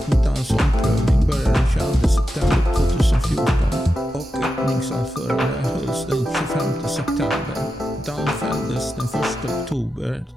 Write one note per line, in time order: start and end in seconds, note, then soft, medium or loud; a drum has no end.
0.01 snare soft
0.01 closed hi-hat medium
0.01 tambourine soft
0.01 shaker soft
0.12 0.21 A1 loud
0.12 0.25 A2 medium
0.12 0.25 C4 medium
0.12 0.25 G4 medium
0.12 0.25 A4 medium
0.12 0.25 E5 medium
0.12 kick loud
0.12 closed hi-hat medium
0.12 tambourine medium
0.12 shaker medium
0.12 shaker soft
0.25 closed hi-hat soft
0.25 tambourine soft
0.35 snare medium
0.35 open hi-hat loud
0.35 tambourine medium
0.35 shaker medium
0.49 0.56 A1 medium
0.49 0.67 A2 medium
0.49 0.67 C4 medium
0.49 0.67 G4 medium
0.49 0.67 A4 medium
0.49 0.67 G5 medium
0.49 snare soft
0.49 closed hi-hat medium
0.49 tambourine soft
0.49 shaker soft
0.59 kick loud
0.59 snare loud
0.59 clap loud
0.59 closed hi-hat medium
0.59 tambourine soft
0.59 shaker medium
0.59 shaker soft
0.73 1.05 A2 loud
0.73 1.05 C4 medium
0.73 1.05 G4 medium
0.73 1.05 A4 medium
0.73 1.05 E5 loud
0.73 closed hi-hat soft
0.73 tambourine soft
0.84 1.14 A1 loud
0.84 open hi-hat loud
0.84 tambourine medium
0.84 high woodblock medium
0.84 shaker medium
0.97 snare medium
0.97 closed hi-hat medium
0.97 tambourine soft
0.97 shaker soft
1.07 1.21 A2 medium
1.07 1.21 C4 medium
1.07 1.21 G4 medium
1.07 1.21 A4 medium
1.07 1.21 E5 medium
1.07 kick loud
1.07 closed hi-hat medium
1.07 tambourine medium
1.07 shaker medium
1.07 shaker soft
1.21 1.28 E2 medium
1.21 closed hi-hat soft
1.21 tambourine soft
1.31 1.41 A1 medium
1.31 snare medium
1.31 open hi-hat loud
1.31 tambourine loud
1.31 high woodblock medium
1.31 shaker medium
1.45 1.52 A1 medium
1.45 1.63 A2 loud
1.45 1.63 C4 medium
1.45 1.63 G4 medium
1.45 1.63 A4 medium
1.45 1.63 E5 loud
1.45 closed hi-hat medium
1.45 tambourine soft
1.45 shaker soft
1.55 kick loud
1.55 snare loud
1.55 clap loud
1.55 closed hi-hat medium
1.55 tambourine soft
1.55 shaker medium
1.55 shaker soft
1.70 1.84 F1 medium
1.70 closed hi-hat soft
1.70 tambourine soft
1.79 1.93 F3 medium
1.79 1.93 C4 medium
1.79 1.93 F4 medium
1.79 1.93 A4 medium
1.79 1.93 E5 medium
1.79 open hi-hat medium
1.79 open hi-hat loud
1.79 tambourine medium
1.79 shaker medium
1.93 2.00 C2 medium
1.93 snare medium
1.93 closed hi-hat medium
1.93 tambourine soft
1.93 shaker soft
2.04 2.17 F3 medium
2.04 2.17 C4 medium
2.04 2.17 F4 medium
2.04 2.17 A4 medium
2.04 2.17 E5 medium
2.04 kick loud
2.04 closed hi-hat medium
2.04 tambourine medium
2.04 shaker medium
2.04 shaker soft
2.17 closed hi-hat soft
2.17 tambourine soft
2.17 high woodblock medium
2.27 snare medium
2.27 open hi-hat loud
2.27 tambourine medium
2.27 shaker medium
2.34 snare medium
2.34 shaker medium
2.41 2.48 F1 medium
2.41 2.59 F3 medium
2.41 2.59 C4 medium
2.41 2.59 F4 medium
2.41 2.59 A4 medium
2.41 2.59 F5 medium
2.41 snare medium
2.41 closed hi-hat medium
2.41 tambourine soft
2.41 shaker medium
2.41 shaker soft
2.46 snare medium
2.46 shaker medium
2.52 kick loud
2.52 snare loud
2.52 clap loud
2.52 closed hi-hat medium
2.52 tambourine medium
2.52 shaker medium
2.52 shaker soft
2.65 2.97 F3 loud
2.65 2.97 C4 medium
2.65 2.97 F4 medium
2.65 2.97 A4 medium
2.65 2.97 E5 loud
2.65 closed hi-hat soft
2.65 tambourine soft
2.75 2.92 F1 loud
2.75 open hi-hat loud
2.75 tambourine medium
2.75 high woodblock medium
2.75 shaker medium
2.89 snare soft
2.89 closed hi-hat medium
2.89 tambourine soft
2.89 shaker soft
2.99 3.09 A1 medium
2.99 3.13 F3 medium
2.99 3.13 C4 medium
2.99 3.13 F4 medium
2.99 3.13 A4 medium
2.99 3.13 E5 medium
2.99 kick loud
2.99 closed hi-hat medium
2.99 tambourine medium
2.99 shaker medium
2.99 shaker soft
3.13 clap soft
3.13 closed hi-hat soft
3.13 tambourine soft
3.24 3.33 A1 loud
3.24 open hi-hat loud
3.24 tambourine medium
3.24 high woodblock medium
3.24 shaker medium
3.37 3.55 F3 loud
3.37 3.55 C4 medium
3.37 3.55 F4 medium
3.37 3.55 A4 medium
3.37 3.55 E5 loud
3.37 closed hi-hat medium
3.37 tambourine soft
3.37 shaker soft
3.46 3.57 C2 loud
3.46 kick loud
3.46 snare loud
3.46 clap loud
3.46 closed hi-hat medium
3.46 tambourine medium
3.46 shaker medium
3.48 shaker soft
3.62 3.68 F1 loud
3.62 closed hi-hat soft
3.62 tambourine soft
3.72 3.85 C3 medium
3.72 3.85 C4 medium
3.72 3.85 F4 medium
3.72 3.85 A4 medium
3.72 3.85 E5 medium
3.72 open hi-hat loud
3.72 tambourine medium
3.72 shaker medium
3.85 3.92 F2 medium
3.85 closed hi-hat medium
3.85 tambourine soft
3.85 shaker soft
3.96 4.09 C3 medium
3.96 4.09 C4 medium
3.96 4.09 G4 medium
3.96 4.09 B4 medium
3.96 4.09 E5 medium
3.96 tambourine soft
4.09 tambourine soft
4.20 tambourine medium
4.34 4.51 C3 medium
4.34 4.51 C4 medium
4.34 4.51 G4 medium
4.34 4.51 B4 medium
4.34 4.51 G5 medium
4.34 tambourine soft
4.43 clap loud
4.43 tambourine medium
4.58 4.89 C3 medium
4.58 4.89 C4 medium
4.58 4.89 G4 medium
4.58 4.89 B4 medium
4.58 4.89 E5 loud
4.58 tambourine soft
4.68 tambourine medium
4.68 high woodblock medium
4.82 tambourine soft
4.91 5.05 C3 medium
4.91 5.05 C4 medium
4.91 5.05 G4 medium
4.91 5.05 B4 medium
4.91 5.05 E5 medium
4.91 tambourine soft
5.05 tambourine soft
5.16 tambourine medium
5.16 high woodblock medium
5.30 5.47 C3 loud
5.30 5.47 C4 medium
5.30 5.47 G4 medium
5.30 5.41 A4 medium
5.30 5.47 B4 medium
5.30 5.47 E5 loud
5.40 clap loud
5.40 tambourine soft
5.53 tambourine soft
5.64 5.77 E3 medium
5.64 5.77 D4 medium
5.64 5.77 G4 medium
5.64 5.77 B4 medium
5.64 5.77 E5 medium
5.64 tambourine medium
5.78 tambourine soft
5.87 6.01 E3 medium
5.87 6.01 D4 medium
5.87 6.01 G4 medium
5.87 6.01 B4 medium
5.87 6.01 E5 medium
5.87 tambourine soft
6.01 tambourine soft
6.11 6.26 G4 medium
6.11 tambourine medium
6.26 6.43 E3 medium
6.26 6.43 D4 medium
6.26 6.43 G4 medium
6.26 6.43 B4 medium
6.26 6.43 G5 medium
6.26 tambourine soft
6.36 clap loud
6.36 tambourine medium
6.50 6.81 E3 medium
6.50 6.81 D4 medium
6.50 6.81 G4 medium
6.50 6.81 B4 medium
6.50 6.81 E5 loud
6.50 tambourine soft
6.60 tambourine medium
6.60 high woodblock medium
6.74 tambourine soft
6.83 6.97 E3 medium
6.83 6.97 D4 medium
6.83 6.97 G4 medium
6.83 6.97 B4 medium
6.83 6.97 E5 medium
6.83 tambourine soft
6.97 clap soft
6.97 tambourine soft
7.08 7.56 D4 medium
7.08 tambourine medium
7.08 high woodblock medium
7.22 7.39 E3 medium
7.22 7.39 D4 medium
7.22 7.39 G4 medium
7.22 7.39 B4 medium
7.22 7.39 E5 loud
7.22 tambourine soft
7.31 clap loud
7.31 tambourine soft
7.45 tambourine soft
7.55 7.69 A2 medium
7.55 7.69 C4 medium
7.55 7.69 G4 medium
7.55 7.69 A4 medium
7.55 7.69 E5 medium
7.55 tambourine loud
7.70 tambourine soft
7.80 7.93 A2 medium
7.80 7.93 C4 medium
7.80 7.93 G4 medium
7.80 7.93 A4 medium
7.80 7.93 E5 medium
7.80 tambourine medium
7.94 tambourine soft
8.04 tambourine medium
8.18 8.35 A2 medium
8.18 8.35 C4 medium
8.18 8.35 G4 medium
8.18 8.35 A4 medium
8.18 8.35 G5 medium
8.18 tambourine soft
8.28 clap loud
8.28 tambourine medium
8.42 8.73 A2 medium
8.42 8.73 C4 medium
8.42 8.73 G4 medium
8.42 8.73 A4 medium
8.42 8.73 E5 loud
8.42 tambourine soft
8.52 tambourine medium
8.52 high woodblock medium
8.65 tambourine soft
8.76 8.89 A2 medium
8.76 8.89 C4 medium
8.76 8.89 G4 medium
8.76 8.89 A4 medium
8.76 8.89 E5 medium
8.76 tambourine soft
8.90 tambourine soft
9.00 tambourine medium
9.00 high woodblock medium
9.14 9.31 A2 loud
9.14 9.31 C4 medium
9.14 9.31 G4 medium
9.14 9.31 A4 medium
9.14 9.31 E5 loud
9.14 tambourine soft
9.24 clap loud
9.24 tambourine medium
9.38 tambourine soft
9.48 9.61 F3 medium
9.48 9.61 C4 medium
9.48 9.61 F4 medium
9.48 9.61 A4 medium
9.48 9.61 E5 medium
9.48 tambourine loud
9.62 tambourine soft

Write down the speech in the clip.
i Dans omprövning började den 22 september 2014 och öppningsanförande hölls den 25 september. Dan fälldes den 1 oktober